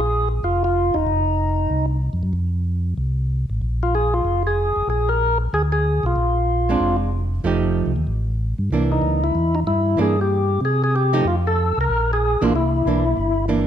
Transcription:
Already playing: tonewheel organ A#1
0.00 tonewheel organ G#4
0.43 tonewheel organ F1 F4
0.64 tonewheel organ F4
0.94 tonewheel organ E1 D#4
1.07 tonewheel organ F1
1.70 tonewheel organ C2
2.13 tonewheel organ F2
2.23 tonewheel organ F#2
2.33 tonewheel organ F2
2.97 tonewheel organ C2
3.50 tonewheel organ A1
3.61 tonewheel organ A#1
3.83 tonewheel organ F4
3.95 tonewheel organ G#4
4.14 tonewheel organ F4
4.25 tonewheel organ F1
4.47 tonewheel organ G#4
4.76 tonewheel organ F1
4.88 tonewheel organ A#1 G#4
5.09 tonewheel organ A#4
5.53 tonewheel organ D2 G#4
5.72 tonewheel organ G#4
6.03 tonewheel organ B1 F4
6.16 tonewheel organ A#1
6.69 hollow-body jazz guitar G#3 C4 D4
6.80 tonewheel organ F1
7.44 tonewheel organ F1, hollow-body jazz guitar F3 A3 D#4 G4
7.86 tonewheel organ C2
7.96 tonewheel organ D#2
8.07 tonewheel organ A1
8.58 tonewheel organ G2
8.71 tonewheel organ C2, hollow-body jazz guitar E3 A#3 D4
8.92 tonewheel organ D#4
9.02 tonewheel organ C#2
9.24 tonewheel organ E4
9.35 tonewheel organ E2
9.55 tonewheel organ D#4
9.67 tonewheel organ G2 E4
9.97 tonewheel organ G2, hollow-body jazz guitar E3 A#3 D4
10.01 tonewheel organ G#4
10.21 tonewheel organ G4
10.61 tonewheel organ C3 G#4
10.84 tonewheel organ G#4
10.96 tonewheel organ G4
11.13 hollow-body jazz guitar F3 A3 D#4 G4
11.25 tonewheel organ F2 F4
11.47 tonewheel organ A4
11.78 tonewheel organ C2 A#4
11.90 tonewheel organ A#1
12.13 tonewheel organ G#4
12.41 tonewheel organ A#1 F4, hollow-body jazz guitar E3 A#3 D4
12.53 tonewheel organ C2 E4
12.86 tonewheel organ B1, hollow-body jazz guitar E3 A#3 D4
13.17 tonewheel organ G1
13.48 hollow-body jazz guitar E3 A#3 D4

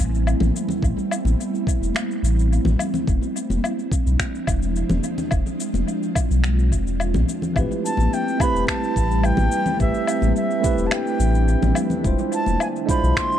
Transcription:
Already playing: ambient pad G3 A3 B3 C4 E4
0.00 sub bass A1, cabasa
0.15 cabasa
0.27 cabasa, low woodblock
0.40 sub bass A1, high conga, low conga, cabasa
0.56 cabasa
0.69 low conga, cabasa
0.83 sub bass A1, kick, cabasa
0.99 cabasa
1.11 cabasa, low woodblock
1.25 sub bass A1, high conga, cabasa
1.41 cabasa
1.55 cabasa
1.67 kick, cabasa
1.81 sub bass E1, cabasa
1.95 finger snap, high conga, cabasa, low woodblock
2.11 cabasa
2.23 sub bass A1, cabasa
2.39 cabasa
2.53 cabasa
2.65 sub bass A1, high conga, low conga, cabasa
2.79 cabasa, low woodblock
2.94 low conga, cabasa
3.07 sub bass E1, ambient pad F3 G#3 D4 E4, kick, cabasa
3.23 cabasa
3.36 cabasa
3.50 sub bass E1, high conga, cabasa
3.64 cabasa, low woodblock
3.79 cabasa
3.92 kick, cabasa
4.07 sub bass B1, cabasa
4.20 finger snap, kick, high conga, cabasa
4.35 cabasa
4.47 sub bass E1, kick, cabasa, low woodblock
4.62 cabasa
4.76 cabasa
4.89 sub bass E1, high conga, low conga, cabasa
5.04 cabasa
5.18 low conga, cabasa
5.31 sub bass E1, ambient pad F4, kick, cabasa, low woodblock
5.47 cabasa
5.60 cabasa
5.74 sub bass E1, high conga, cabasa
5.88 cabasa
6.03 cabasa
6.15 kick, cabasa, low woodblock
6.30 sub bass B1, cabasa
6.44 finger snap, high conga, cabasa
6.59 cabasa
6.72 sub bass E1, kick, cabasa
6.87 cabasa
7.00 cabasa, low woodblock
7.14 sub bass B1, high conga, low conga, cabasa
7.29 cabasa
7.42 low conga, cabasa
7.54 sub bass A1, ambient pad G3 A3 E4 B4, tine electric piano A3 C4 E4, kick, cabasa, low woodblock
7.58 tine electric piano G4 B4
7.72 cabasa
7.85 flute A5, cabasa
7.97 sub bass A1, high conga, cabasa
8.13 flute G5, cabasa
8.28 cabasa
8.38 tine electric piano A3 C4 E4 G4, flute B5, kick, cabasa, low woodblock
8.43 tine electric piano B4
8.54 sub bass E1, cabasa
8.67 flute A5, finger snap, kick, high conga, cabasa
8.84 cabasa
8.96 sub bass A1, kick, cabasa
9.11 cabasa
9.23 flute G5, cabasa, low woodblock
9.37 sub bass A1, high conga, low conga, cabasa
9.52 cabasa
9.66 low conga, cabasa
9.78 sub bass A1, tine electric piano A3 C4 E4 G4, ambient pad D4, flute E5, kick, cabasa
9.83 tine electric piano B4
9.94 cabasa
10.07 cabasa, low woodblock
10.22 sub bass A1, high conga, cabasa
10.36 flute E5, cabasa
10.51 cabasa
10.61 tine electric piano A3 C4 E4 G4, kick, cabasa
10.66 tine electric piano B4
10.78 sub bass E1, cabasa
10.87 flute A5
10.91 flute G5, finger snap, high conga, cabasa, low woodblock
11.07 cabasa
11.20 sub bass A1, cabasa
11.35 cabasa
11.48 cabasa
11.62 sub bass A1, high conga, low conga, cabasa
11.75 cabasa, low woodblock
11.90 low conga, cabasa
12.02 sub bass E1, ambient pad D3 F3 G#3 D4 E5, tine electric piano G#3 D4 E4 F4, kick, cabasa
12.07 tine electric piano C5
12.19 cabasa
12.32 flute A5, cabasa
12.46 sub bass E1, high conga, cabasa
12.60 flute G#5, cabasa, low woodblock
12.76 cabasa
12.86 tine electric piano G#3 D4 E4 F4, kick, cabasa
12.90 tine electric piano C5, flute B5
13.03 sub bass B1, cabasa
13.16 flute C6, finger snap, kick, high conga, cabasa
13.32 cabasa

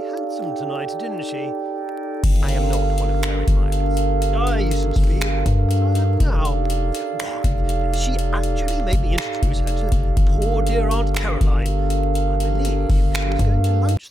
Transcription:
Already playing: glass harmonica D#4 G4 A4 D5 F5
0.25 glass harmonica G5
2.24 808-style bass G1, glass harmonica D4 G4 A4 A#4 F5, kick, closed hi-hat, crash
2.48 closed hi-hat
2.73 closed hi-hat
2.98 closed hi-hat
3.23 finger snap, closed hi-hat
3.48 808-style bass G1, kick, closed hi-hat
3.72 closed hi-hat
3.97 closed hi-hat
4.22 closed hi-hat
4.47 closed hi-hat
4.71 closed hi-hat
4.96 808-style bass G1, kick, open hi-hat
5.21 finger snap, closed hi-hat
5.46 808-style bass G2, kick, closed hi-hat
5.71 closed hi-hat
5.95 closed hi-hat
6.20 808-style bass F1, glass harmonica D#4 D5 F5, kick, closed hi-hat
6.45 closed hi-hat
6.70 closed hi-hat
6.95 closed hi-hat
7.20 finger snap, closed hi-hat
7.44 808-style bass F1, kick, closed hi-hat
7.69 closed hi-hat
7.94 closed hi-hat
8.19 closed hi-hat
8.44 closed hi-hat
8.56 808-style bass D#1
8.68 closed hi-hat
8.93 808-style bass F1, kick, closed hi-hat
9.18 finger snap, closed hi-hat
9.43 808-style bass F1, kick, closed hi-hat
9.67 closed hi-hat
9.92 808-style bass F1, kick, closed hi-hat
10.17 808-style bass G1, glass harmonica D4 A#4, kick, closed hi-hat
10.42 closed hi-hat
10.67 closed hi-hat
10.91 closed hi-hat
11.16 finger snap, closed hi-hat
11.41 808-style bass G1, kick, closed hi-hat
11.66 closed hi-hat
11.90 closed hi-hat
12.15 closed hi-hat
12.40 closed hi-hat
12.65 closed hi-hat
12.90 808-style bass G1, kick, open hi-hat
13.15 finger snap, closed hi-hat
13.39 808-style bass G2, kick, closed hi-hat
13.64 closed hi-hat
13.89 closed hi-hat

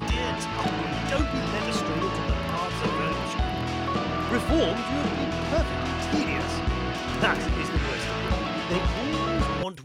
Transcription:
Already playing: distorted electric guitar E3 C#4 A4
0.09 picked electric bass E2, distorted electric guitar A2 E3 A3 C#4 A4, clean electric guitar A5, kick, closed hi-hat
0.37 distorted electric guitar A2 E3 A3 C#4 A4, closed hi-hat
0.51 picked electric bass A1
0.64 distorted electric guitar A2 E3 A3 C#4 A4, clean electric guitar F#5, snare, closed hi-hat
0.91 picked electric bass A1, distorted electric guitar A2 E3 A3 C#4 A4, closed hi-hat
1.06 closed hi-hat
1.19 distorted electric guitar A2 E3 A3 C#4 A4, clean electric guitar E5, kick, closed hi-hat
1.33 picked electric bass A1
1.46 distorted electric guitar A2 E3 A3 C#4 A4, closed hi-hat
1.60 clean electric guitar D5, closed hi-hat
1.74 distorted electric guitar A2 E3 A3 C#4 A4, snare, closed hi-hat
1.88 picked electric bass A1
2.01 distorted electric guitar A2 E3 A3 C#4 A4, clean electric guitar C#5, closed hi-hat
2.28 picked electric bass E2, distorted electric guitar A2 E3 A3 C#4 A4, kick, closed hi-hat
2.56 distorted electric guitar A2 E3 A3 C#4 A4, closed hi-hat
2.71 picked electric bass A1, closed hi-hat
2.84 distorted electric guitar A2 E3 A3 C#4 A4, clean electric guitar C#5, snare, closed hi-hat
3.11 picked electric bass B1, distorted electric guitar A2 E3 A3 C#4 A4, closed hi-hat
3.39 picked electric bass E1, distorted electric guitar E2 B2 E3 B3 E4 F#4, clean electric guitar F#5, kick, closed hi-hat
3.52 picked electric bass E1
3.67 distorted electric guitar E2 B2 E3 B3 E4 F#4, closed hi-hat
3.88 clean electric guitar C#5
3.94 distorted electric guitar E2 B2 E3 B3 E4 F#4, clean electric guitar D5, snare, closed hi-hat
4.07 picked electric bass E1
4.22 distorted electric guitar E2 B2 E3 B3 E4 F#4, closed hi-hat
4.49 picked electric bass B1, distorted electric guitar E2 B2 E3 B3 E4 F#4, clean electric guitar E5, kick, closed hi-hat
4.76 distorted electric guitar E2 B2 E3 B3 E4 F#4, closed hi-hat
4.90 picked electric bass E1
5.03 distorted electric guitar E2 B2 E3 B3 E4 F#4, snare, closed hi-hat
5.31 picked electric bass E1, distorted electric guitar E2 B2 E3 B3 E4 F#4, closed hi-hat
5.45 closed hi-hat
5.57 distorted electric guitar E2 B2 E3 B3 E4 F#4, kick, closed hi-hat
5.73 picked electric bass E1
5.85 distorted electric guitar E2 B2 E3 B3 E4 F#4, closed hi-hat
5.99 closed hi-hat
6.12 distorted electric guitar E2 B2 E3 B3 E4 F#4, snare, closed hi-hat
6.27 picked electric bass E1
6.40 distorted electric guitar E2 B2 E3 B3 E4 F#4, closed hi-hat
6.67 picked electric bass B1, distorted electric guitar E2 B2 E3 B3 E4 F#4, kick, closed hi-hat
6.94 distorted electric guitar E2 B2 E3 B3 E4 F#4, closed hi-hat
7.07 picked electric bass E1, closed hi-hat
7.21 distorted electric guitar E2 B2 E3 B3 E4 F#4, snare, closed hi-hat
7.48 distorted electric guitar E2 B2 E3 B3 E4 F#4, picked electric bass E2, kick, closed hi-hat
7.76 picked electric bass A1, distorted electric guitar A2 E3 A3 C#4 A4, kick, crash
8.03 picked electric bass A1, closed hi-hat
8.30 distorted electric guitar A2 E3 A3 C#4 A4, clean electric guitar C#5, kick, snare, closed hi-hat
8.46 clean electric guitar E5
8.58 distorted electric guitar A2 E3 A3 C#4 A4, clean electric guitar C#5, closed hi-hat
8.72 picked electric bass A1, clean electric guitar C#5, snare
8.85 distorted electric guitar A2 E3 A3 C#4 A4, clean electric guitar E5, kick, closed hi-hat
9.01 clean electric guitar C#5
9.13 picked electric bass C#2, clean electric guitar C#5, closed hi-hat
9.27 clean electric guitar E5
9.39 distorted electric guitar A2 E3 A3 C#4 A4, clean electric guitar C#5, kick, snare, closed hi-hat

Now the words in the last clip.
dear Tuppy, don't be led astray into the paths of virtue. Reformed, you would be perfectly tedious. That is the worst of women. They always want